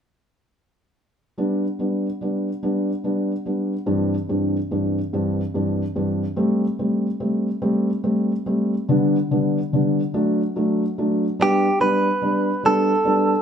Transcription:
1.38 1.64 G3 soft
1.38 1.64 B3 soft
1.38 1.64 D4 medium
1.79 2.06 G3 soft
1.79 2.06 B3 soft
1.79 2.06 D4 soft
2.21 2.48 G3 soft
2.21 2.48 B3 soft
2.21 2.48 D4 soft
2.63 2.89 G3 medium
2.63 2.89 B3 soft
2.63 2.89 D4 medium
3.04 3.31 G3 soft
3.04 3.31 B3 soft
3.04 3.31 D4 soft
3.46 3.72 G3 soft
3.46 3.73 B3 soft
3.46 3.73 D4 soft
3.86 4.14 G2 medium
3.86 4.14 E3 medium
3.86 4.14 C4 soft
3.86 4.14 D4 medium
4.29 4.56 G2 soft
4.29 4.56 E3 soft
4.29 4.56 C4 soft
4.29 4.56 D4 soft
4.71 4.98 G2 soft
4.71 4.98 E3 soft
4.71 4.98 C4 soft
4.71 4.98 D4 soft
5.13 5.40 G2 medium
5.13 5.40 E3 soft
5.13 5.40 C4 medium
5.13 5.40 D4 medium
5.54 5.81 G2 soft
5.54 5.81 E3 soft
5.54 5.81 C4 soft
5.54 5.82 D4 medium
5.96 6.23 G2 soft
5.96 6.23 E3 soft
5.96 6.23 C4 soft
5.96 6.23 D4 medium
6.36 6.64 G3 medium
6.36 6.64 A3 medium
6.36 6.64 C4 medium
6.79 7.06 G3 soft
6.79 7.06 A3 soft
6.79 7.06 C4 soft
7.20 7.48 G3 soft
7.20 7.47 A3 soft
7.20 7.47 C4 medium
7.62 7.89 G3 medium
7.62 7.89 A3 medium
7.62 7.89 C4 medium
8.04 8.31 G3 soft
8.04 8.31 A3 soft
8.04 8.31 C4 medium
8.46 8.73 G3 medium
8.46 8.73 A3 soft
8.46 8.73 C4 medium
8.89 9.15 D3 medium
8.89 9.15 G3 medium
8.89 9.15 B3 medium
8.89 9.15 D4 medium
9.31 9.57 D3 soft
9.31 9.57 G3 soft
9.31 9.57 B3 soft
9.31 9.57 D4 medium
9.73 9.99 D3 soft
9.73 9.99 G3 soft
9.73 9.99 B3 soft
9.73 9.99 D4 medium
10.14 10.40 F#3 medium
10.14 10.40 A3 medium
10.14 10.40 D4 medium
10.56 10.82 F#3 medium
10.56 10.82 A3 soft
10.56 10.82 D4 medium
10.98 11.24 F#3 medium
10.98 11.24 A3 soft
10.98 11.24 D4 medium
11.39 11.65 G3 medium
11.39 11.65 B3 medium
11.39 11.65 D4 medium
11.39 11.81 G4 medium
11.80 12.07 G3 medium
11.80 12.06 B3 soft
11.80 12.07 D4 medium
11.80 12.66 B4 medium
12.22 12.48 G3 soft
12.22 12.48 B3 soft
12.22 12.48 D4 medium
12.63 12.90 G3 medium
12.63 12.90 B3 medium
12.63 12.90 D4 medium
12.63 13.41 A4 medium
13.05 13.31 G3 medium
13.05 13.31 B3 soft
13.05 13.31 D4 medium

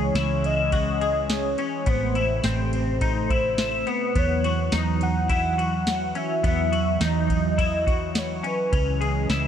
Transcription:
0.00 0.13 C#2 loud
0.00 1.83 E3 medium
0.00 1.85 G#3 medium
0.00 1.85 C#4 medium
0.00 0.15 G#4 medium
0.00 0.47 C#5 loud
0.15 1.54 C#2 loud
0.15 0.72 E4 medium
0.15 snare loud
0.15 ride medium
0.15 tambourine medium
0.44 1.33 D#5 loud
0.44 ride soft
0.72 1.01 F#4 medium
0.72 kick medium
0.72 ride medium
1.01 1.58 G#4 medium
1.01 ride soft
1.29 1.91 C#5 loud
1.29 snare loud
1.29 ride medium
1.29 tambourine medium
1.58 1.86 C#4 medium
1.58 ride soft
1.86 2.41 A1 loud
1.86 4.13 C3 medium
1.86 4.14 A3 medium
1.86 2.15 B3 loud
1.86 2.45 C5 medium
1.86 kick loud
1.86 ride medium
2.15 2.44 E4 medium
2.15 ride soft
2.44 3.83 A1 loud
2.44 3.01 C4 medium
2.44 snare loud
2.44 ride medium
2.44 tambourine medium
2.73 3.91 C5 loud
2.73 ride soft
3.01 3.30 D#4 medium
3.01 kick medium
3.01 ride medium
3.30 3.87 E4 medium
3.30 kick medium
3.30 ride soft
3.58 snare loud
3.58 ride medium
3.58 tambourine medium
3.87 4.15 B3 medium
3.87 4.19 B4 loud
3.87 ride soft
4.15 4.70 E2 loud
4.15 8.69 E3 medium
4.15 8.69 F#3 medium
4.15 4.44 B3 loud
4.15 4.74 C#5 loud
4.15 kick loud
4.15 ride medium
4.44 4.73 F#4 medium
4.44 ride soft
4.72 6.12 E2 loud
4.72 5.30 D#4 medium
4.72 snare loud
4.72 ride medium
4.72 tambourine medium
5.01 5.29 F#5 loud
5.01 ride soft
5.29 5.58 E4 medium
5.29 6.19 F#5 loud
5.29 kick medium
5.29 ride medium
5.58 6.15 F#4 medium
5.58 ride soft
5.87 snare loud
5.87 ride medium
5.87 tambourine medium
6.15 6.43 C#4 medium
6.15 6.45 E5 loud
6.15 ride soft
6.44 6.98 E2 loud
6.44 6.72 B3 loud
6.44 7.06 E5 loud
6.44 kick loud
6.44 ride medium
6.72 7.01 F#4 medium
6.72 ride soft
7.01 8.40 E2 loud
7.01 7.58 D#4 medium
7.01 8.20 D#5 loud
7.01 snare loud
7.01 ride medium
7.01 tambourine medium
7.30 kick medium
7.30 ride soft
7.58 7.86 E4 medium
7.58 kick medium
7.58 ride medium
7.87 8.44 F#4 medium
7.87 kick loud
7.87 ride soft
8.15 8.47 C#5 medium
8.15 snare loud
8.15 ride medium
8.15 tambourine medium
8.43 8.71 C#4 medium
8.43 9.31 B4 medium
8.43 ride soft
8.71 9.27 C#2 loud
8.71 9.47 E3 medium
8.71 9.47 G#3 medium
8.71 9.47 C#4 medium
8.71 9.01 C#4 loud
8.71 kick loud
8.71 ride medium
9.01 9.29 G#4 medium
9.01 ride soft
9.30 9.47 C#2 loud
9.30 9.47 E4 medium
9.30 snare loud
9.30 ride medium
9.30 tambourine medium

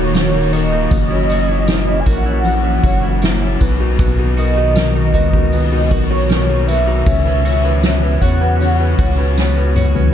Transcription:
0.00 0.87 D#1 loud
0.00 0.88 D#3 medium
0.00 0.99 D#3 medium
0.00 0.14 A#3 medium
0.00 0.35 A#3 medium
0.00 3.56 A#3 medium
0.00 0.33 D#4 medium
0.00 0.15 F#4 medium
0.00 0.53 F#4 medium
0.00 3.57 F#4 loud
0.00 0.49 A#4 medium
0.00 0.54 C#5 medium
0.14 1.14 A#3 medium
0.14 0.90 F#4 medium
0.14 snare loud
0.14 ride medium
0.14 tambourine medium
0.34 0.71 A#3 medium
0.34 0.71 D#4 medium
0.52 1.14 F#4 medium
0.52 0.91 A#4 medium
0.52 2.02 D#5 loud
0.52 ride medium
0.52 tambourine soft
0.72 0.91 A#3 medium
0.72 0.99 D#4 medium
0.91 2.03 F#1 loud
0.91 2.43 F#2 medium
0.91 3.58 E3 medium
0.91 2.44 F#3 medium
0.91 kick loud
0.91 tambourine soft
1.10 1.48 C#4 medium
1.10 1.47 E4 medium
1.29 2.06 F#4 medium
1.29 ride medium
1.29 tambourine medium
1.49 1.86 C#4 medium
1.49 1.86 E4 medium
1.67 3.22 A#3 medium
1.67 3.18 E4 medium
1.67 snare loud
1.67 ride medium
1.67 tambourine medium
1.87 2.24 C#4 medium
1.87 2.25 E4 medium
2.00 2.07 G#5 medium
2.05 2.79 A#1 medium
2.05 2.83 F#4 medium
2.05 3.57 A#4 medium
2.05 3.60 F#5 loud
2.05 kick medium
2.05 ride medium
2.05 tambourine soft
2.26 2.64 C#4 medium
2.26 2.63 E4 medium
2.26 ride soft
2.44 3.60 F#2 medium
2.44 3.57 F#3 medium
2.44 ride medium
2.44 tambourine soft
2.64 3.02 C#4 medium
2.64 3.02 E4 medium
2.83 3.56 F#1 loud
2.83 4.37 F#4 medium
2.83 3.58 C#5 medium
2.83 kick loud
2.83 ride medium
2.83 tambourine soft
3.03 3.41 C#4 medium
3.03 3.40 E4 medium
3.03 ride soft
3.22 4.02 A#3 medium
3.22 3.60 E4 medium
3.22 snare loud
3.22 ride medium
3.22 tambourine medium
3.42 3.60 C#4 medium
3.42 3.68 E4 medium
3.61 5.15 B1 loud
3.61 3.98 B2 medium
3.61 7.03 B2 medium
3.61 7.03 D#3 medium
3.61 3.98 B3 medium
3.61 7.04 A#4 medium
3.61 kick loud
3.61 ride medium
3.61 tambourine medium
3.80 4.17 D#4 medium
3.80 4.17 F#4 medium
3.99 5.52 B2 medium
3.99 5.13 B3 medium
3.99 kick loud
3.99 ride medium
3.99 tambourine medium
4.19 4.56 D#4 medium
4.19 4.56 F#4 medium
4.37 5.14 F#4 medium
4.37 4.74 A#4 medium
4.37 5.11 D#5 medium
4.37 ride medium
4.37 tambourine soft
4.57 4.94 D#4 medium
4.57 4.94 F#4 medium
4.76 6.29 A#3 medium
4.76 5.90 A#4 medium
4.76 snare loud
4.76 ride medium
4.76 tambourine medium
4.95 5.32 D#4 medium
4.95 5.33 F#4 medium
5.14 5.93 C#2 medium
5.14 5.51 B3 medium
5.14 5.91 F#4 medium
5.14 6.06 D#5 loud
5.14 kick medium
5.14 ride medium
5.14 tambourine soft
5.33 5.71 D#4 medium
5.33 5.71 F#4 medium
5.33 kick loud
5.33 ride soft
5.52 7.06 B2 medium
5.52 6.66 B3 medium
5.52 ride medium
5.52 tambourine soft
5.72 6.09 D#4 medium
5.72 6.09 F#4 medium
5.91 7.03 B1 medium
5.91 6.68 F#4 medium
5.91 6.29 A#4 medium
5.91 kick loud
5.91 ride medium
5.91 tambourine soft
6.09 6.48 D#4 medium
6.09 6.48 F#4 medium
6.09 6.68 C#5 medium
6.09 ride soft
6.29 7.14 A#3 medium
6.29 7.04 A#4 medium
6.29 snare loud
6.29 ride medium
6.29 tambourine medium
6.49 6.86 D#4 medium
6.49 6.86 F#4 medium
6.67 7.05 B3 medium
6.67 7.45 F#4 medium
6.67 8.21 E5 loud
6.67 ride medium
6.67 tambourine medium
6.87 7.14 D#4 medium
6.87 7.06 F#4 medium
7.06 8.18 C#2 loud
7.06 8.60 C#3 medium
7.06 10.11 E3 medium
7.06 10.13 B3 medium
7.06 7.43 C#4 medium
7.06 10.11 F#4 medium
7.06 kick loud
7.06 ride medium
7.06 tambourine soft
7.25 7.63 C#4 medium
7.25 7.62 B4 medium
7.44 8.59 C#4 medium
7.44 8.22 F#4 medium
7.44 ride medium
7.44 tambourine medium
7.64 8.02 C#4 medium
7.64 8.01 B4 medium
7.83 9.37 B3 medium
7.83 8.20 C#5 medium
7.83 snare loud
7.83 tambourine medium
8.02 8.40 C#4 medium
8.02 8.40 B4 medium
8.21 8.95 E2 medium
8.21 8.99 F#4 medium
8.21 9.36 C#5 medium
8.21 9.72 F#5 loud
8.21 kick medium
8.21 ride medium
8.21 tambourine soft
8.41 8.79 C#4 medium
8.41 8.78 B4 medium
8.41 ride soft
8.60 10.13 C#3 medium
8.60 8.97 C#4 medium
8.60 ride medium
8.60 tambourine soft
8.80 9.17 C#4 medium
8.80 9.17 B4 medium
8.98 10.10 C#2 loud
8.98 10.11 C#4 medium
8.98 9.76 F#4 medium
8.98 kick loud
8.98 ride medium
8.98 tambourine soft
9.18 9.56 C#4 medium
9.18 9.56 B4 medium
9.37 10.13 B3 medium
9.37 9.75 C#5 medium
9.37 snare medium
9.37 tambourine medium
9.57 9.94 C#4 medium
9.57 9.93 B4 medium
9.76 10.13 F#4 medium
9.76 10.13 C#5 medium
9.76 mid tom medium
9.76 tambourine soft
9.95 10.13 C#4 medium
9.95 10.13 B4 medium
9.95 floor tom medium

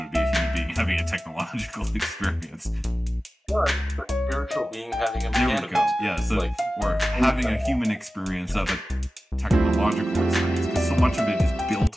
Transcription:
0.15 0.66 C2 loud
0.15 1.77 E5 loud
0.15 closed hi-hat medium
0.34 clap loud
0.34 closed hi-hat medium
0.56 closed hi-hat soft
0.76 1.11 E2 medium
0.76 closed hi-hat medium
0.98 closed hi-hat soft
1.18 closed hi-hat medium
1.40 closed hi-hat soft
1.59 1.68 A1 soft
1.59 closed hi-hat soft
1.73 closed hi-hat medium
1.82 1.98 A1 medium
1.87 closed hi-hat medium
2.01 2.10 E2 soft
2.01 clap loud
2.01 closed hi-hat medium
2.24 2.40 E2 medium
2.24 closed hi-hat medium
2.42 closed hi-hat soft
2.65 2.81 A1 medium
2.84 3.19 A#1 loud
2.84 closed hi-hat medium
3.07 closed hi-hat soft
3.25 closed hi-hat medium
3.48 4.00 C#2 medium
3.48 closed hi-hat medium
3.68 clap loud
3.68 closed hi-hat medium
3.90 closed hi-hat soft
4.09 4.44 C2 medium
4.09 4.52 C#5 medium
4.09 closed hi-hat medium
4.32 closed hi-hat soft
4.51 4.60 D#5 medium
4.51 closed hi-hat medium
4.73 closed hi-hat soft
4.92 5.02 A#1 soft
4.92 5.32 G5 medium
4.92 closed hi-hat soft
5.06 closed hi-hat medium
5.15 5.50 A#1 medium
5.20 closed hi-hat medium
5.34 5.43 G5 loud
5.34 clap loud
5.34 closed hi-hat medium
5.57 closed hi-hat medium
5.75 6.55 G#5 loud
5.75 closed hi-hat soft
6.17 6.53 A#1 loud
6.17 closed hi-hat medium
6.40 closed hi-hat soft
6.59 6.80 F5 medium
6.59 closed hi-hat medium
6.81 7.44 G#1 loud
6.81 8.44 D#5 medium
6.81 closed hi-hat medium
7.01 clap loud
7.01 closed hi-hat medium
7.23 closed hi-hat soft
7.42 7.78 C2 medium
7.42 closed hi-hat medium
7.65 closed hi-hat soft
7.85 closed hi-hat medium
8.06 closed hi-hat soft
8.26 8.35 F1 soft
8.26 closed hi-hat medium
8.48 8.65 F1 medium
8.68 8.77 C2 soft
8.68 clap loud
8.68 closed hi-hat medium
8.90 9.06 C2 medium
8.90 closed hi-hat soft
9.03 closed hi-hat soft
9.17 closed hi-hat medium
9.32 9.48 C2 medium
9.50 9.86 D2 loud
9.50 9.91 F3 loud
9.50 11.87 G3 medium
9.50 9.92 G3 medium
9.50 9.92 A3 medium
9.50 11.87 C4 medium
9.50 9.93 C4 loud
9.50 9.93 E4 loud
9.50 11.87 G4 medium
9.50 11.87 E5 medium
9.50 kick loud
9.50 closed hi-hat medium
9.73 closed hi-hat soft
9.92 closed hi-hat medium
10.14 10.66 F2 medium
10.14 11.22 G3 medium
10.14 11.22 A3 medium
10.14 11.23 C4 medium
10.14 11.21 F4 medium
10.14 10.23 F#4 medium
10.14 closed hi-hat medium
10.25 11.27 G4 medium
10.34 clap loud
10.34 closed hi-hat medium
10.56 closed hi-hat soft
10.76 11.11 E2 medium
10.76 11.19 D5 medium
10.76 closed hi-hat medium
10.98 kick medium
10.98 closed hi-hat soft
11.18 11.60 E5 medium
11.18 closed hi-hat medium
11.40 kick loud
11.40 closed hi-hat soft
11.59 11.68 D2 soft
11.59 11.87 G5 medium
11.59 closed hi-hat soft
11.73 closed hi-hat medium
11.82 11.87 D2 loud
11.82 kick medium

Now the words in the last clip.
it would be a human being having a technological experience. No, I think it's a spiritual being having a mechanical there we go. Experience. Yeah, so like, or having a human experience of a technological experience because so much of it is built